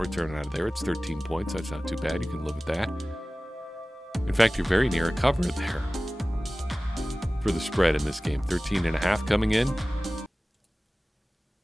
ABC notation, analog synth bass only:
X:1
M:4/4
L:1/16
Q:"Swing 16ths" 1/4=117
K:Gm
V:1 name="Analog synth bass" clef=bass
C,,16 | D,,8 z8 | z G,,, z D,,,3 G,,,3 D,,4- D,, F,,, z | z F,,, z C,,3 F,,, z F,,, z C,, z3 C,, z |
z C,, z G,,,3 C,,3 G,,,4- G,,, B,,, z |]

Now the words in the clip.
return out of there, it's 13 points. That's not too bad. You can live with that. In fact, you're very near a cover there for the spread in this game. 13 and a half coming in.